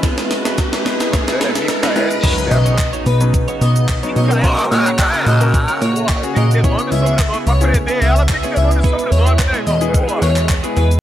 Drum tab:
CC |----------------|x---------------|----------------|----------------|
HH |xxoxxxoxxxoxxxox|xxoxxxoxxxoxxxox|xxoxxxoxxxoxxxox|xxoxxxoxxxoxxxox|
SH |xxxxxxxxxxxxxxxx|xxxxxxxxxxxxxxxx|xxxxxxxxxxxxxxxx|xxxxxxxxxxxxxxxx|
CP |----------------|----x-------x---|----x-------x---|----x-------x---|
SD |oooooooooooooo--|----------------|----------------|----------------|
BD |o---o---o-------|o---o---o---o---|o---o---o---o---|o---o---o---o---|

CC |----------------|
HH |xxoxxxoxxxoxxxox|
SH |xxxxxxxxxxxxxxxx|
CP |----x------xx---|
SD |----------------|
BD |o---o---o---o---|